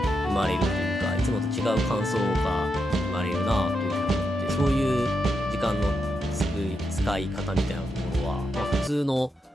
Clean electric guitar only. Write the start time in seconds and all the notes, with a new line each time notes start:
0.03 D3 A3
0.42 D3 A3
0.61 D3 B3
1.00 D3 B3
1.20 D3 C4
1.58 D3 C4
1.76 D3 B3
2.16 D3 B3
2.35 D3 A3
2.74 D3 A3
2.93 D3 B3
3.32 D3 B3
3.51 D3 C4
3.90 D3 C4
4.09 D3 B3
4.48 D3 B3
4.67 G2 D3
5.05 G2 D3
5.24 G2 E3
5.64 G2 E3
5.82 G2 F3
6.21 G2 F3
6.40 G2 E3
6.79 G2 E3
6.98 G2 D3
7.37 G2 D3
7.56 G2 E3
7.95 G2 E3
8.14 G2 F3
8.53 G2 F3
8.73 G2 E3